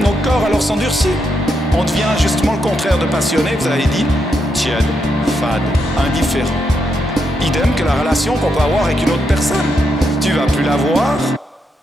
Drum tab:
CC |--------|x-------|--------|x-------|
HH |xxxxxxxx|-xxxxxxx|xxxxxxxx|-xxxxxxx|
TB |--x---x-|--x---x-|--x---x-|--x---x-|
SD |--o---o-|--o---o-|--o---o-|--o---o-|
BD |ooo-o--o|-oo-o---|ooo-o---|ooo-o---|

CC |--------|x-------|
HH |xxxxxxxx|-xxxxxxx|
TB |--x---x-|--x---x-|
SD |--o---o-|--o---o-|
BD |ooo-o--o|-oo-o---|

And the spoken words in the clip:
Nos corps alors s'endurcissent. On devient justement le contraire de passionné, vous avez dit, tiède, fade, indifférent. Idem que la relation qu'on peut avoir avec une autre personne. Tu vas plus la voir,